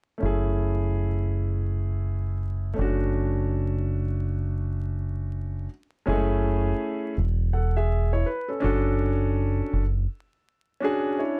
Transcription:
0.18 2.72 A3 medium
0.18 2.73 C#4 medium
0.22 2.74 F#1 medium
0.22 2.74 E4 medium
0.22 2.76 G#4 medium
2.74 5.65 A3 medium
2.74 5.66 C#4 medium
2.79 5.67 F#1 medium
2.79 5.67 D4 medium
2.79 5.68 F#4 medium
6.06 6.72 F#1 medium
6.06 6.15 G#3 medium
6.06 7.14 C#4 medium
6.06 7.14 E4 medium
6.06 7.15 G#4 medium
6.12 7.16 A3 medium
7.17 8.23 E1 medium
7.53 7.75 A4 soft
7.53 7.75 F#5 medium
7.77 8.12 G#4 medium
7.77 8.11 E5 medium
8.13 8.26 E4 medium
8.13 8.26 C#5 medium
8.26 8.48 B4 medium
8.48 8.59 C#4 soft
8.48 8.63 A4 medium
8.60 9.61 F#1 medium
8.60 9.81 C#4 medium
8.60 9.81 D4 medium
8.60 9.82 F#4 medium
8.60 9.83 A4 medium
9.73 10.06 F#1 medium
10.80 11.38 C#4 medium
10.80 11.39 D4 medium
10.80 11.20 F#4 medium
10.80 11.20 G#4 medium
11.19 11.39 E4 medium
11.19 11.39 C#5 medium

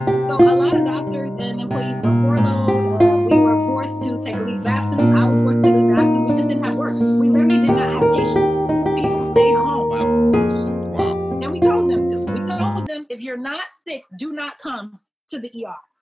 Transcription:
0.00 1.69 C3 medium
0.00 1.06 G3 soft
0.07 0.39 G4 medium
0.39 0.72 F4 medium
0.72 2.36 D#4 medium
1.07 1.38 G3 soft
1.39 2.37 G3 soft
1.71 2.03 C3 medium
2.03 2.36 A#2 medium
2.37 4.33 G#2 medium
2.68 3.00 G4 medium
3.00 3.31 F4 medium
3.31 4.98 D#4 medium
3.68 4.00 C4 soft
4.01 4.96 C4 soft
4.33 4.65 G2 medium
4.66 4.99 G#2 medium
4.98 7.67 A#2 medium
4.98 6.28 D4 medium
5.32 6.64 A#3 soft
5.64 5.97 F4 medium
5.97 6.31 D#4 medium
6.29 7.66 D4 medium
6.65 6.99 A#3 soft
7.00 7.64 A#3 soft
7.33 7.50 D#4 soft
7.50 7.67 F4 soft
7.67 9.98 D#2 medium
7.67 10.33 D#3 soft
7.67 10.30 A#3 soft
7.67 8.68 D#4 soft
7.67 8.01 G4 medium
8.02 8.18 A#4 medium
8.18 8.35 G#4 medium
8.36 8.69 G4 medium
8.69 8.85 D#4 medium
8.86 9.02 G4 medium
9.04 9.35 G4 medium
9.36 10.33 A#4 medium
10.00 10.33 D#2 medium
10.33 12.27 F2 medium
10.33 10.98 G#4 medium
10.67 11.30 C4 soft
10.99 11.61 G4 medium
11.31 11.95 C4 soft
11.62 12.87 F4 medium
11.96 12.87 C4 soft
12.27 12.59 G2 medium
12.59 12.87 G#2 medium

